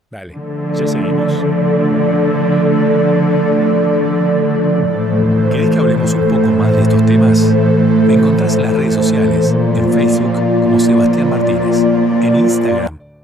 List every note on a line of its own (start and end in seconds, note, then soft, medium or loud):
0.32 4.85 D3 soft
0.32 4.86 F3 medium
0.32 4.86 A3 medium
0.32 4.86 A4 medium
0.32 4.86 D5 medium
4.89 9.43 A2 medium
4.89 9.47 E3 medium
4.89 9.43 A3 medium
4.89 9.43 A4 medium
4.89 9.47 C5 medium
9.47 12.87 A#2 medium
9.47 12.87 F3 medium
9.47 12.87 A#3 medium
9.47 12.87 F4 medium
9.47 12.87 D5 medium